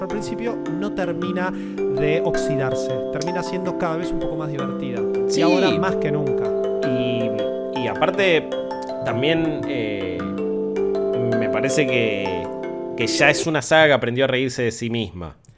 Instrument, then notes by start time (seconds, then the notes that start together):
kalimba
Already playing: A5
0.10 D3 F4
0.47 D4
0.66 D4
1.04 B4
1.22 G3
1.78 G4
1.97 E5
2.34 C4 E5
2.71 C5
2.90 C5
3.27 A5
3.46 E3
3.65 E4
4.03 E4
4.21 C5
4.59 G3 B4
4.97 G4
5.15 G4
5.52 E5
5.71 G3
5.89 A4
6.27 G4
6.45 E5
6.64 B4
6.83 C4 E5
7.20 C5
7.39 C5
7.76 A5
7.95 C4
8.14 D5
8.52 C5
8.71 A5
8.89 E5
9.08 D3 F4
9.45 D4
9.63 D4
10.01 B4
10.20 G3
10.38 A4
10.76 G4
10.95 E5
11.13 B4
11.32 C4 E5
11.69 C5
11.88 C5
12.26 A5
12.44 E3
12.63 F4
13.01 E4
13.19 C5
13.38 G4